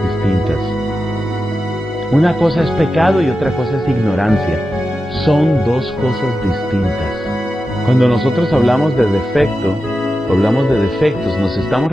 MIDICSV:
0, 0, Header, 1, 9, 480
1, 0, Start_track
1, 0, Tempo, 852273
1, 1448, Time_signature, 4, 2, 24, 8
1, 4807, Tempo, 874636
1, 6642, End_track
2, 0, Start_track
2, 0, Title_t, "Violin section"
2, 0, Program_c, 0, 48
2, 0, Note_on_c, 0, 83, 47
2, 1423, Note_off_c, 0, 83, 0
2, 1450, Note_on_c, 0, 80, 48
2, 1685, Note_off_c, 0, 80, 0
2, 1694, Note_on_c, 0, 80, 39
2, 1930, Note_off_c, 0, 80, 0
2, 1939, Note_on_c, 0, 80, 41
2, 2172, Note_off_c, 0, 80, 0
2, 2179, Note_on_c, 0, 80, 41
2, 2412, Note_off_c, 0, 80, 0
2, 2424, Note_on_c, 0, 80, 49
2, 2650, Note_off_c, 0, 80, 0
2, 2657, Note_on_c, 0, 80, 43
2, 2882, Note_off_c, 0, 80, 0
2, 2889, Note_on_c, 0, 80, 48
2, 3124, Note_off_c, 0, 80, 0
2, 3131, Note_on_c, 0, 80, 44
2, 3363, Note_off_c, 0, 80, 0
2, 3368, Note_on_c, 0, 83, 60
2, 3594, Note_off_c, 0, 83, 0
2, 3601, Note_on_c, 0, 83, 42
2, 3834, Note_off_c, 0, 83, 0
2, 3841, Note_on_c, 0, 83, 50
2, 4072, Note_off_c, 0, 83, 0
2, 4079, Note_on_c, 0, 83, 44
2, 4311, Note_off_c, 0, 83, 0
2, 4318, Note_on_c, 0, 83, 51
2, 4555, Note_off_c, 0, 83, 0
2, 4562, Note_on_c, 0, 83, 45
2, 4790, Note_off_c, 0, 83, 0
2, 4797, Note_on_c, 0, 83, 51
2, 5032, Note_off_c, 0, 83, 0
2, 5038, Note_on_c, 0, 83, 44
2, 5266, Note_off_c, 0, 83, 0
2, 5272, Note_on_c, 0, 83, 57
2, 5504, Note_off_c, 0, 83, 0
2, 5510, Note_on_c, 0, 83, 41
2, 5745, Note_off_c, 0, 83, 0
2, 5752, Note_on_c, 0, 83, 50
2, 5986, Note_off_c, 0, 83, 0
2, 5992, Note_on_c, 0, 83, 41
2, 6230, Note_off_c, 0, 83, 0
2, 6237, Note_on_c, 0, 83, 48
2, 6470, Note_off_c, 0, 83, 0
2, 6477, Note_on_c, 0, 83, 43
2, 6642, Note_off_c, 0, 83, 0
2, 6642, End_track
3, 0, Start_track
3, 0, Title_t, "Violin section"
3, 0, Program_c, 1, 48
3, 0, Note_on_c, 1, 78, 45
3, 1420, Note_off_c, 1, 78, 0
3, 1441, Note_on_c, 1, 78, 53
3, 1665, Note_off_c, 1, 78, 0
3, 1672, Note_on_c, 1, 78, 52
3, 1915, Note_off_c, 1, 78, 0
3, 1922, Note_on_c, 1, 78, 46
3, 2145, Note_off_c, 1, 78, 0
3, 2152, Note_on_c, 1, 78, 41
3, 2392, Note_off_c, 1, 78, 0
3, 2399, Note_on_c, 1, 78, 53
3, 2642, Note_off_c, 1, 78, 0
3, 2657, Note_on_c, 1, 78, 49
3, 2887, Note_off_c, 1, 78, 0
3, 2894, Note_on_c, 1, 78, 45
3, 3118, Note_off_c, 1, 78, 0
3, 3125, Note_on_c, 1, 78, 47
3, 3360, Note_off_c, 1, 78, 0
3, 3372, Note_on_c, 1, 78, 49
3, 3603, Note_off_c, 1, 78, 0
3, 3612, Note_on_c, 1, 78, 50
3, 3836, Note_off_c, 1, 78, 0
3, 3842, Note_on_c, 1, 78, 49
3, 4075, Note_off_c, 1, 78, 0
3, 4081, Note_on_c, 1, 78, 45
3, 4317, Note_off_c, 1, 78, 0
3, 4324, Note_on_c, 1, 78, 55
3, 4562, Note_off_c, 1, 78, 0
3, 4568, Note_on_c, 1, 78, 48
3, 4801, Note_off_c, 1, 78, 0
3, 4808, Note_on_c, 1, 78, 44
3, 5034, Note_off_c, 1, 78, 0
3, 5041, Note_on_c, 1, 78, 45
3, 5276, Note_off_c, 1, 78, 0
3, 5287, Note_on_c, 1, 76, 55
3, 5518, Note_off_c, 1, 76, 0
3, 5525, Note_on_c, 1, 76, 48
3, 5748, Note_off_c, 1, 76, 0
3, 5755, Note_on_c, 1, 76, 53
3, 5991, Note_off_c, 1, 76, 0
3, 5999, Note_on_c, 1, 76, 43
3, 6235, Note_off_c, 1, 76, 0
3, 6241, Note_on_c, 1, 76, 55
3, 6472, Note_off_c, 1, 76, 0
3, 6479, Note_on_c, 1, 76, 43
3, 6642, Note_off_c, 1, 76, 0
3, 6642, End_track
4, 0, Start_track
4, 0, Title_t, "Clarinet"
4, 0, Program_c, 2, 71
4, 0, Note_on_c, 2, 68, 69
4, 250, Note_on_c, 2, 66, 56
4, 259, Note_off_c, 2, 68, 0
4, 1212, Note_off_c, 2, 66, 0
4, 1452, Note_on_c, 2, 68, 71
4, 1691, Note_on_c, 2, 69, 69
4, 1700, Note_off_c, 2, 68, 0
4, 2405, Note_off_c, 2, 69, 0
4, 2408, Note_on_c, 2, 74, 82
4, 2662, Note_on_c, 2, 73, 67
4, 2670, Note_off_c, 2, 74, 0
4, 3372, Note_on_c, 2, 71, 76
4, 3381, Note_off_c, 2, 73, 0
4, 3855, Note_on_c, 2, 73, 76
4, 3863, Note_off_c, 2, 71, 0
4, 4328, Note_off_c, 2, 73, 0
4, 4331, Note_on_c, 2, 71, 77
4, 5265, Note_off_c, 2, 71, 0
4, 5521, Note_on_c, 2, 68, 75
4, 5763, Note_on_c, 2, 69, 65
4, 5771, Note_off_c, 2, 68, 0
4, 6244, Note_on_c, 2, 66, 85
4, 6252, Note_off_c, 2, 69, 0
4, 6642, Note_off_c, 2, 66, 0
4, 6642, End_track
5, 0, Start_track
5, 0, Title_t, "Harp"
5, 0, Program_c, 3, 46
5, 0, Note_on_c, 3, 44, 44
5, 0, Note_on_c, 3, 59, 37
5, 0, Note_on_c, 3, 66, 37
5, 0, Note_on_c, 3, 76, 38
5, 8, Note_on_c, 3, 71, 38
5, 162, Note_off_c, 3, 76, 0
5, 169, Note_on_c, 3, 76, 32
5, 329, Note_off_c, 3, 71, 0
5, 336, Note_on_c, 3, 71, 39
5, 489, Note_off_c, 3, 44, 0
5, 496, Note_on_c, 3, 44, 34
5, 656, Note_off_c, 3, 59, 0
5, 662, Note_on_c, 3, 59, 35
5, 818, Note_off_c, 3, 66, 0
5, 825, Note_on_c, 3, 66, 37
5, 976, Note_off_c, 3, 71, 0
5, 983, Note_on_c, 3, 71, 37
5, 1127, Note_off_c, 3, 76, 0
5, 1133, Note_on_c, 3, 76, 38
5, 1284, Note_off_c, 3, 71, 0
5, 1290, Note_on_c, 3, 71, 41
5, 1446, Note_on_c, 3, 42, 48
5, 1467, Note_off_c, 3, 71, 0
5, 1467, Note_off_c, 3, 76, 0
5, 1469, Note_off_c, 3, 44, 0
5, 1471, Note_off_c, 3, 59, 0
5, 1604, Note_on_c, 3, 54, 38
5, 1759, Note_off_c, 3, 66, 0
5, 1766, Note_on_c, 3, 66, 40
5, 1925, Note_on_c, 3, 80, 45
5, 2090, Note_on_c, 3, 85, 41
5, 2252, Note_on_c, 3, 68, 41
5, 2414, Note_on_c, 3, 49, 42
5, 2571, Note_on_c, 3, 56, 37
5, 2730, Note_off_c, 3, 66, 0
5, 2736, Note_on_c, 3, 66, 40
5, 2887, Note_off_c, 3, 68, 0
5, 2894, Note_on_c, 3, 68, 36
5, 3053, Note_on_c, 3, 73, 40
5, 3200, Note_off_c, 3, 68, 0
5, 3207, Note_on_c, 3, 68, 41
5, 3364, Note_on_c, 3, 44, 55
5, 3385, Note_off_c, 3, 85, 0
5, 3387, Note_off_c, 3, 42, 0
5, 3387, Note_off_c, 3, 49, 0
5, 3387, Note_off_c, 3, 73, 0
5, 3529, Note_on_c, 3, 59, 47
5, 3682, Note_off_c, 3, 66, 0
5, 3689, Note_on_c, 3, 66, 44
5, 3800, Note_off_c, 3, 54, 0
5, 3851, Note_on_c, 3, 71, 49
5, 4012, Note_on_c, 3, 76, 42
5, 4122, Note_off_c, 3, 80, 0
5, 4160, Note_off_c, 3, 71, 0
5, 4166, Note_on_c, 3, 71, 39
5, 4323, Note_off_c, 3, 44, 0
5, 4330, Note_on_c, 3, 44, 50
5, 4484, Note_off_c, 3, 59, 0
5, 4490, Note_on_c, 3, 59, 42
5, 4641, Note_off_c, 3, 66, 0
5, 4648, Note_on_c, 3, 66, 43
5, 4767, Note_off_c, 3, 56, 0
5, 4800, Note_off_c, 3, 71, 0
5, 4807, Note_on_c, 3, 71, 40
5, 4953, Note_off_c, 3, 76, 0
5, 4959, Note_on_c, 3, 76, 44
5, 5115, Note_off_c, 3, 71, 0
5, 5121, Note_on_c, 3, 71, 44
5, 5280, Note_on_c, 3, 45, 59
5, 5299, Note_off_c, 3, 68, 0
5, 5301, Note_off_c, 3, 66, 0
5, 5303, Note_off_c, 3, 44, 0
5, 5436, Note_off_c, 3, 59, 0
5, 5442, Note_on_c, 3, 59, 46
5, 5595, Note_on_c, 3, 64, 41
5, 5752, Note_off_c, 3, 71, 0
5, 5759, Note_on_c, 3, 71, 45
5, 5915, Note_on_c, 3, 73, 41
5, 6067, Note_off_c, 3, 71, 0
5, 6074, Note_on_c, 3, 71, 40
5, 6235, Note_on_c, 3, 52, 39
5, 6396, Note_off_c, 3, 59, 0
5, 6403, Note_on_c, 3, 59, 37
5, 6557, Note_off_c, 3, 64, 0
5, 6564, Note_on_c, 3, 64, 40
5, 6642, Note_off_c, 3, 45, 0
5, 6642, Note_off_c, 3, 52, 0
5, 6642, Note_off_c, 3, 59, 0
5, 6642, Note_off_c, 3, 64, 0
5, 6642, Note_off_c, 3, 71, 0
5, 6642, Note_off_c, 3, 73, 0
5, 6642, Note_off_c, 3, 76, 0
5, 6642, End_track
6, 0, Start_track
6, 0, Title_t, "Viola section"
6, 0, Program_c, 4, 48
6, 0, Note_on_c, 4, 64, 46
6, 1425, Note_off_c, 4, 64, 0
6, 1445, Note_on_c, 4, 66, 48
6, 1679, Note_off_c, 4, 66, 0
6, 1686, Note_on_c, 4, 66, 39
6, 1920, Note_off_c, 4, 66, 0
6, 1927, Note_on_c, 4, 66, 50
6, 2164, Note_off_c, 4, 66, 0
6, 2171, Note_on_c, 4, 66, 45
6, 2404, Note_off_c, 4, 66, 0
6, 2410, Note_on_c, 4, 66, 53
6, 2648, Note_off_c, 4, 66, 0
6, 2655, Note_on_c, 4, 66, 48
6, 2890, Note_off_c, 4, 66, 0
6, 2898, Note_on_c, 4, 66, 51
6, 3123, Note_off_c, 4, 66, 0
6, 3130, Note_on_c, 4, 66, 41
6, 3360, Note_on_c, 4, 64, 45
6, 3362, Note_off_c, 4, 66, 0
6, 3598, Note_off_c, 4, 64, 0
6, 3604, Note_on_c, 4, 64, 43
6, 3840, Note_off_c, 4, 64, 0
6, 3847, Note_on_c, 4, 64, 52
6, 4080, Note_off_c, 4, 64, 0
6, 4087, Note_on_c, 4, 64, 50
6, 4320, Note_off_c, 4, 64, 0
6, 4327, Note_on_c, 4, 64, 52
6, 4557, Note_off_c, 4, 64, 0
6, 4564, Note_on_c, 4, 64, 47
6, 4796, Note_off_c, 4, 64, 0
6, 4803, Note_on_c, 4, 64, 50
6, 5030, Note_off_c, 4, 64, 0
6, 5036, Note_on_c, 4, 64, 50
6, 5274, Note_off_c, 4, 64, 0
6, 5275, Note_on_c, 4, 61, 56
6, 5508, Note_off_c, 4, 61, 0
6, 5514, Note_on_c, 4, 61, 43
6, 5750, Note_off_c, 4, 61, 0
6, 5756, Note_on_c, 4, 61, 50
6, 5987, Note_off_c, 4, 61, 0
6, 5994, Note_on_c, 4, 61, 46
6, 6229, Note_off_c, 4, 61, 0
6, 6236, Note_on_c, 4, 61, 49
6, 6473, Note_off_c, 4, 61, 0
6, 6480, Note_on_c, 4, 61, 47
6, 6642, Note_off_c, 4, 61, 0
6, 6642, End_track
7, 0, Start_track
7, 0, Title_t, "Grand piano"
7, 0, Program_c, 5, 0
7, 0, Control_c, 5, 64, 127
7, 0, Note_on_c, 5, 44, 42
7, 0, Note_on_c, 5, 56, 30
7, 0, Note_on_c, 5, 59, 27
7, 0, Note_on_c, 5, 64, 29
7, 5, Note_on_c, 5, 66, 37
7, 78, Note_off_c, 5, 64, 0
7, 122, Note_on_c, 5, 71, 36
7, 199, Note_off_c, 5, 66, 0
7, 248, Note_on_c, 5, 64, 36
7, 319, Note_off_c, 5, 71, 0
7, 369, Note_off_c, 5, 59, 0
7, 369, Note_on_c, 5, 59, 39
7, 443, Note_off_c, 5, 64, 0
7, 470, Note_off_c, 5, 44, 0
7, 495, Note_on_c, 5, 44, 42
7, 565, Note_off_c, 5, 59, 0
7, 614, Note_off_c, 5, 56, 0
7, 614, Note_on_c, 5, 56, 27
7, 733, Note_on_c, 5, 59, 33
7, 808, Note_off_c, 5, 56, 0
7, 850, Note_on_c, 5, 64, 36
7, 926, Note_off_c, 5, 59, 0
7, 970, Note_on_c, 5, 66, 35
7, 1043, Note_off_c, 5, 64, 0
7, 1092, Note_on_c, 5, 71, 35
7, 1161, Note_off_c, 5, 66, 0
7, 1209, Note_on_c, 5, 64, 35
7, 1281, Note_off_c, 5, 71, 0
7, 1325, Note_on_c, 5, 59, 36
7, 1400, Note_off_c, 5, 64, 0
7, 1427, Note_off_c, 5, 44, 0
7, 1444, Note_on_c, 5, 42, 47
7, 1446, Note_off_c, 5, 59, 0
7, 1459, Control_c, 5, 64, 0
7, 1540, Control_c, 5, 64, 127
7, 1565, Note_on_c, 5, 49, 36
7, 1685, Note_on_c, 5, 57, 30
7, 1761, Note_off_c, 5, 49, 0
7, 1810, Note_on_c, 5, 61, 37
7, 1882, Note_off_c, 5, 57, 0
7, 1934, Note_on_c, 5, 66, 41
7, 2006, Note_off_c, 5, 61, 0
7, 2052, Note_on_c, 5, 69, 42
7, 2127, Note_off_c, 5, 66, 0
7, 2175, Note_on_c, 5, 61, 39
7, 2246, Note_off_c, 5, 69, 0
7, 2300, Note_on_c, 5, 56, 37
7, 2367, Note_off_c, 5, 61, 0
7, 2390, Note_off_c, 5, 42, 0
7, 2413, Note_on_c, 5, 42, 44
7, 2489, Note_off_c, 5, 56, 0
7, 2539, Note_on_c, 5, 49, 32
7, 2657, Note_on_c, 5, 56, 36
7, 2729, Note_off_c, 5, 49, 0
7, 2777, Note_on_c, 5, 61, 39
7, 2848, Note_off_c, 5, 56, 0
7, 2895, Note_on_c, 5, 66, 43
7, 2967, Note_off_c, 5, 61, 0
7, 3018, Note_on_c, 5, 68, 33
7, 3085, Note_off_c, 5, 66, 0
7, 3132, Note_on_c, 5, 61, 38
7, 3205, Note_off_c, 5, 68, 0
7, 3251, Note_on_c, 5, 56, 43
7, 3321, Note_off_c, 5, 61, 0
7, 3345, Note_off_c, 5, 42, 0
7, 3364, Note_on_c, 5, 44, 57
7, 3369, Note_off_c, 5, 56, 0
7, 3379, Control_c, 5, 64, 0
7, 3459, Control_c, 5, 64, 127
7, 3489, Note_on_c, 5, 56, 37
7, 3610, Note_on_c, 5, 59, 35
7, 3679, Note_off_c, 5, 56, 0
7, 3729, Note_on_c, 5, 64, 36
7, 3800, Note_off_c, 5, 59, 0
7, 3841, Note_on_c, 5, 66, 43
7, 3920, Note_off_c, 5, 64, 0
7, 3968, Note_on_c, 5, 71, 42
7, 4036, Note_off_c, 5, 66, 0
7, 4078, Note_on_c, 5, 64, 39
7, 4159, Note_off_c, 5, 71, 0
7, 4199, Note_on_c, 5, 59, 40
7, 4275, Note_off_c, 5, 64, 0
7, 4303, Note_off_c, 5, 44, 0
7, 4322, Note_on_c, 5, 44, 46
7, 4396, Note_off_c, 5, 59, 0
7, 4449, Note_on_c, 5, 56, 32
7, 4564, Note_on_c, 5, 59, 41
7, 4641, Note_off_c, 5, 56, 0
7, 4683, Note_on_c, 5, 64, 39
7, 4758, Note_off_c, 5, 59, 0
7, 4800, Note_on_c, 5, 66, 41
7, 4876, Note_off_c, 5, 64, 0
7, 4914, Note_on_c, 5, 71, 38
7, 4992, Note_off_c, 5, 66, 0
7, 5028, Note_on_c, 5, 64, 38
7, 5109, Note_off_c, 5, 71, 0
7, 5149, Note_on_c, 5, 59, 46
7, 5227, Note_off_c, 5, 64, 0
7, 5257, Note_off_c, 5, 44, 0
7, 5264, Note_on_c, 5, 45, 56
7, 5275, Note_off_c, 5, 59, 0
7, 5292, Control_c, 5, 64, 0
7, 5383, Control_c, 5, 64, 127
7, 5386, Note_on_c, 5, 52, 34
7, 5507, Note_on_c, 5, 59, 35
7, 5584, Note_off_c, 5, 52, 0
7, 5633, Note_on_c, 5, 61, 40
7, 5703, Note_off_c, 5, 59, 0
7, 5748, Note_on_c, 5, 64, 43
7, 5826, Note_off_c, 5, 61, 0
7, 5873, Note_on_c, 5, 71, 42
7, 5944, Note_off_c, 5, 64, 0
7, 5991, Note_on_c, 5, 61, 40
7, 6067, Note_off_c, 5, 71, 0
7, 6115, Note_on_c, 5, 59, 37
7, 6188, Note_off_c, 5, 61, 0
7, 6208, Note_off_c, 5, 45, 0
7, 6237, Note_on_c, 5, 45, 44
7, 6311, Note_off_c, 5, 59, 0
7, 6355, Note_on_c, 5, 52, 31
7, 6480, Note_on_c, 5, 59, 34
7, 6555, Note_off_c, 5, 52, 0
7, 6605, Note_on_c, 5, 61, 38
7, 6642, Note_off_c, 5, 45, 0
7, 6642, Note_off_c, 5, 59, 0
7, 6642, Note_off_c, 5, 61, 0
7, 6642, End_track
8, 0, Start_track
8, 0, Title_t, "Cello section"
8, 0, Program_c, 6, 48
8, 0, Note_on_c, 6, 44, 47
8, 1425, Note_off_c, 6, 44, 0
8, 1450, Note_on_c, 6, 42, 52
8, 1495, Note_off_c, 6, 42, 0
8, 1687, Note_on_c, 6, 42, 46
8, 1732, Note_off_c, 6, 42, 0
8, 1933, Note_on_c, 6, 42, 51
8, 1978, Note_off_c, 6, 42, 0
8, 2178, Note_on_c, 6, 42, 50
8, 2223, Note_off_c, 6, 42, 0
8, 2416, Note_on_c, 6, 42, 53
8, 2461, Note_off_c, 6, 42, 0
8, 2653, Note_on_c, 6, 42, 55
8, 2698, Note_off_c, 6, 42, 0
8, 2899, Note_on_c, 6, 42, 63
8, 2944, Note_off_c, 6, 42, 0
8, 3135, Note_on_c, 6, 42, 44
8, 3180, Note_off_c, 6, 42, 0
8, 3371, Note_on_c, 6, 44, 59
8, 3416, Note_off_c, 6, 44, 0
8, 3610, Note_on_c, 6, 44, 46
8, 3655, Note_off_c, 6, 44, 0
8, 3844, Note_on_c, 6, 44, 52
8, 3889, Note_off_c, 6, 44, 0
8, 4087, Note_on_c, 6, 44, 52
8, 4132, Note_off_c, 6, 44, 0
8, 4332, Note_on_c, 6, 44, 57
8, 4377, Note_off_c, 6, 44, 0
8, 4573, Note_on_c, 6, 44, 54
8, 4618, Note_off_c, 6, 44, 0
8, 4810, Note_on_c, 6, 44, 65
8, 4854, Note_off_c, 6, 44, 0
8, 5041, Note_on_c, 6, 44, 48
8, 5085, Note_off_c, 6, 44, 0
8, 5280, Note_on_c, 6, 45, 53
8, 5323, Note_off_c, 6, 45, 0
8, 5521, Note_on_c, 6, 45, 48
8, 5565, Note_off_c, 6, 45, 0
8, 5760, Note_on_c, 6, 45, 51
8, 5804, Note_off_c, 6, 45, 0
8, 5995, Note_on_c, 6, 45, 50
8, 6039, Note_off_c, 6, 45, 0
8, 6235, Note_on_c, 6, 45, 53
8, 6279, Note_off_c, 6, 45, 0
8, 6479, Note_on_c, 6, 45, 53
8, 6523, Note_off_c, 6, 45, 0
8, 6642, End_track
9, 0, Start_track
9, 0, Title_t, "Double bass section"
9, 0, Program_c, 7, 48
9, 0, Note_on_c, 7, 32, 50
9, 1427, Note_off_c, 7, 32, 0
9, 1453, Note_on_c, 7, 30, 54
9, 1498, Note_off_c, 7, 30, 0
9, 1693, Note_on_c, 7, 30, 44
9, 1738, Note_off_c, 7, 30, 0
9, 1937, Note_on_c, 7, 30, 53
9, 1982, Note_off_c, 7, 30, 0
9, 2178, Note_on_c, 7, 30, 47
9, 2223, Note_off_c, 7, 30, 0
9, 2412, Note_on_c, 7, 30, 56
9, 2457, Note_off_c, 7, 30, 0
9, 2660, Note_on_c, 7, 30, 44
9, 2705, Note_off_c, 7, 30, 0
9, 2895, Note_on_c, 7, 30, 59
9, 2940, Note_off_c, 7, 30, 0
9, 3135, Note_on_c, 7, 30, 51
9, 3180, Note_off_c, 7, 30, 0
9, 3367, Note_on_c, 7, 32, 57
9, 3412, Note_off_c, 7, 32, 0
9, 3608, Note_on_c, 7, 32, 43
9, 3653, Note_off_c, 7, 32, 0
9, 3843, Note_on_c, 7, 32, 53
9, 3888, Note_off_c, 7, 32, 0
9, 4082, Note_on_c, 7, 32, 47
9, 4127, Note_off_c, 7, 32, 0
9, 4325, Note_on_c, 7, 32, 57
9, 4370, Note_off_c, 7, 32, 0
9, 4564, Note_on_c, 7, 32, 50
9, 4609, Note_off_c, 7, 32, 0
9, 4808, Note_on_c, 7, 32, 59
9, 4852, Note_off_c, 7, 32, 0
9, 5044, Note_on_c, 7, 32, 50
9, 5087, Note_off_c, 7, 32, 0
9, 5286, Note_on_c, 7, 33, 55
9, 5330, Note_off_c, 7, 33, 0
9, 5527, Note_on_c, 7, 33, 49
9, 5571, Note_off_c, 7, 33, 0
9, 5761, Note_on_c, 7, 33, 44
9, 5805, Note_off_c, 7, 33, 0
9, 5999, Note_on_c, 7, 33, 44
9, 6042, Note_off_c, 7, 33, 0
9, 6239, Note_on_c, 7, 33, 55
9, 6283, Note_off_c, 7, 33, 0
9, 6486, Note_on_c, 7, 33, 48
9, 6530, Note_off_c, 7, 33, 0
9, 6642, End_track
0, 0, End_of_file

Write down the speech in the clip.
distintas. Una cosa es pecado y otra cosa es ignorancia. Son dos cosas distintas. Cuando nosotros hablamos de defecto, o hablamos de defectos, nos estamos